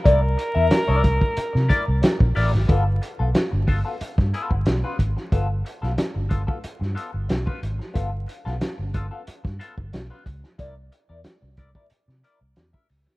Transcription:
<<
  \new Staff \with { instrumentName = "Trumpet" } { \time 4/4 \key c \major \tempo 4 = 91 bes'2.~ bes'8 r8 | r1 | r1 | r1 |
r1 | }
  \new Staff \with { instrumentName = "Clean electric guitar" } { \time 4/4 \key c \major <e' bes' d''>16 r8 <e' bes' e''>16 r16 <e' bes' d''>16 r4 <e' bes' d''>16 r8. <e' bes' d''>16 r16 | <b f' a'>16 r8 <b f' a'>16 r8 <b f' a'>16 <b f' a'>16 r8 <b f' a'>16 r8 <b f' b'>16 r8 | <b f' a'>16 r8 <b f' a'>16 r8 <b f' a'>16 <b f' a'>16 r8 <b f' a'>16 r8 <b f' b'>16 r8 | <b f' a'>16 r8 <b f' a'>16 r8 <b f' a'>16 <b f' a'>16 r8 <b f' a'>16 r8 <b f' b'>16 r8 |
<e' bes' d''>16 r8 <e' bes' d''>16 r8 <e' bes' d''>16 <e' bes' d''>16 r8 <e' bes' d''>16 r8 <e' bes' e''>16 r8 | }
  \new Staff \with { instrumentName = "Fingered electric bass" } { \clef bass \time 4/4 \key c \major c,8 r16 e,16 r16 c,8 r8 c16 r16 c,16 r16 bes,,16 a,,16 aes,,16 | g,,8 r16 b,,16 r16 g,,8 r8 g,16 r16 g,,16 b,,16 r16 aes,,16 r16 | g,,8 r16 b,,16 r16 g,,8 r8 g,16 r16 g,,16 b,,16 r16 aes,,16 r16 | g,,8 r16 b,,16 r16 g,,8 r8 g,16 r16 g,,16 b,,16 r16 cis,16 r16 |
c,8 r16 e,16 r16 c,8 r8 c16 r16 c,16 e,16 r16 cis,16 r16 | }
  \new DrumStaff \with { instrumentName = "Drums" } \drummode { \time 4/4 <hh bd>8 hh8 <hh sn>8 <hh bd>16 bd16 hh16 sn16 <hh bd>8 <hh sn>16 bd16 hho16 sn16 | <hh bd>8 hh8 <hh sn>8 <hho bd>8 hh16 <bd sn>16 hh16 bd16 <hh sn>8 <hh bd>16 sn16 | <hh bd>8 hh16 sn16 <hh sn>8 <hh bd>16 bd16 hh16 sn16 hh8 <hh sn>16 bd16 hh16 sn16 | <hh bd>8 hh16 sn16 <hh sn>8 <hh bd>8 hh16 <bd sn>16 hh16 bd16 <hh sn>8 <hh bd>16 sn16 |
<hh bd>8 hh8 <hh sn>8 <hh bd>16 bd16 hh16 sn16 hh8 <hh sn>16 bd16 hho16 sn16 | }
>>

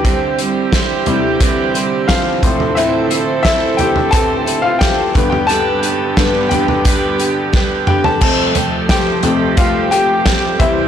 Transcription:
<<
  \new Staff \with { instrumentName = "Upright piano" } { \time 4/4 \key f \lydian \tempo 4 = 88 <g' g''>2~ <g' g''>8 r8 <f f''>4 | <e' e''>4 <e' e''>8 <g' g''>8 <a' a''>8. <f' f''>16 <g' g''>8. <g' g''>16 | <a' a''>4. <g' g''>2 <g' g''>16 <a' a''>16 | <a' a''>4 <g' g''>4 <f' f''>8 <g' g''>4 <e' e''>8 | }
  \new Staff \with { instrumentName = "Upright piano" } { \clef bass \time 4/4 \key f \lydian r4. <c g e'>4. r8 <a, c c'>8~ | <a, c c'>2.~ <a, c c'>8 <g, d b>8~ | <g, d b>4 <g, d b>8 r2 r8 | <f, c a>4. <f, c a>8 r4. <c e g>8 | }
  \new Staff \with { instrumentName = "Steel-string acoustic guitar" } { \time 4/4 \key f \lydian <c e g c' e' c''>8 <g c' e' c''>8 <g c' e' c''>8 <g c' e' c''>8 <c e g c' e' c''>8 <g c' e' c''>8 <g c' e' c''>8 <a c' e' c''>8 | <a, e a c' e' c''>8 <a c' e' c''>8 <a c' e' c''>8 <a c' e' c''>8 <a, e a c' e' c''>8 <a c' e' c''>8 <a c' e' c''>8 <d' g' b'>8 | <g d' g' b'>8 <d' g' b'>8 <g d' g' b'>8 <d' g' b'>8 <g d' g' b'>8 <d' g' b'>8 <g d' g' b'>8 <d' g' b'>8 | <f g c' g' a'>8 <c' g' a'>8 <g c' g' a'>8 <c' g' a'>8 <f g c' g' a'>8 <c' g' a'>8 <g c' g' a'>8 <g c' e' c''>8 | }
  \new Staff \with { instrumentName = "String section" } { \time 4/4 \key f \lydian << { g'2.~ g'8 a'8~ | a'2.~ a'8 g'8~ | g'1 | g'1 | } \\ { <d c'>1~ | <d c'>2.~ <d c'>8 <d b>8~ | <d b>1 | <f a>2.~ <f a>8 <g c'>8 | } >> }
  \new DrumStaff \with { instrumentName = "Drums" } \drummode { \time 4/4 <hh bd>8 hh8 <hh bd sn>8 <hh tomfh>8 <hh bd>8 hh8 <hh bd sn>8 <hh bd tomfh>16 tomfh16 | hh8 hh8 <hh bd sn>8 <hh tomfh>16 tomfh16 <hh bd>8 hh8 <hh bd sn>8 <hh bd tomfh>16 tomfh16 | hh8 hh8 <hh bd sn>8 <hh tomfh>16 tomfh16 <hh bd>8 hh8 <bd sn>8 toml16 tomfh16 | <cymc bd>8 <hh tomfh>8 <hh bd sn>8 <hh tomfh>8 <hh bd>8 hh8 <hh bd sn>8 <hh bd tomfh>8 | }
>>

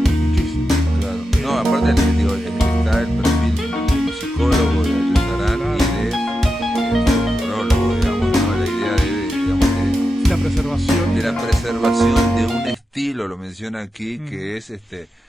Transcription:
<<
  \new Staff \with { instrumentName = "Electric slide guitar" } { \time 4/4 \key ees \dorian \tempo 4 = 94 ees'4 r2. | r4. bes'16 ees'16 des'16 bes'16 ees'16 des'16 bes'16 ees'16 des'8 | f'4 r8 aes''8 ees''16 aes''16 f''16 ees''16 bes'16 ees''16 des''16 bes'16 | ges'16 bes'16 aes'16 ges'16 ees'16 ges'16 f'16 e'16 ees'8 des'4.~ |
des'4. r2 f''16 ees''16 | }
  \new Staff \with { instrumentName = "Clean electric guitar" } { \time 4/4 \key ees \dorian r1 | <ees bes ees' ges'>16 r8. <ees bes ees' ges'>16 r8 <bes ees' ges'>16 r4 <ees bes ees' ges'>16 r8. | <f bes des' f'>16 r8. <f bes des' f'>16 r8 <bes des' f'>16 r4 <f bes des' f'>16 r8. | <f bes des' f'>16 r8. <f bes des' f'>16 r8 <bes des' f'>16 r4 <f bes des' f'>16 r8. |
r4 <f bes des' f'>16 r8 <bes des' f'>16 r4 <f bes des' f'>16 r8. | }
  \new Staff \with { instrumentName = "Reed electric piano" } { \time 4/4 \key ees \dorian <ges bes f'>4 r16 <ges bes des'>4 <ges bes ees'>16 <ges bes ees'>16 <ges bes ges'>4 <ges bes ees'>16 | <ges bes f'>8 <ges bes ees'>4.~ <ges bes ees'>16 r8. <ges bes ees'>8 <ges bes f'>8 | r4 r16 <bes des' f'>4 <bes des' ees'>16 <bes des' f'>16 <bes des' ees'>4 <bes des' f'>16 | <bes des' f'>8 <bes des' ees'>4.~ <bes des' ees'>16 r8. <bes des' f'>8 <bes des' ges'>8~ |
<bes des' ges'>4 r16 <bes des' ees'>4 <bes des' f'>16 <bes des' f'>16 <bes des' f'>4 <bes des' f'>16 | }
  \new Staff \with { instrumentName = "Fingered electric bass" } { \clef bass \time 4/4 \key ees \dorian ees,8 r16 c,16 ees,8 r4 r16 ees,16 ees,8 r8 | ees,8 r16 c,16 ees,8 r4 r16 ees,16 ees,8 r8 | bes,,8 r16 a,,16 bes,,8 r4 r16 bes,,16 a,,8 r8 | ges,,8 r16 f,,16 ges,,8 r4 r16 ges,,16 ges,,8 r8 |
ges,,8 r16 f,,16 ges,,8 r4 r16 ges,,16 ges,,8 r8 | }
  \new DrumStaff \with { instrumentName = "Drums" } \drummode { \time 4/4 <bd cymr>8 <bd cymr>8 <cymr sn>8 cymr8 <bd cymr>8 cymr8 <bd cymr sn>8 cymr8 | <bd cymr>8 <bd cymr>8 <cymr sn>8 cymr8 <bd cymr>8 cymr8 <bd cymr sn>8 cymr8 | <bd cymr>8 <bd cymr>8 <bd cymr sn>8 cymr8 <bd cymr>8 cymr8 <bd cymr sn>8 cymr8 | <bd cymr>8 <bd cymr>8 <cymr sn>8 cymr8 <bd cymr>8 cymr8 <bd cymr sn>8 cymr8 |
<bd cymr>8 <bd cymr>8 <cymr sn>8 cymr16 sn16 <bd cymr>8 cymr16 sn16 <bd cymr sn>8 cymr8 | }
>>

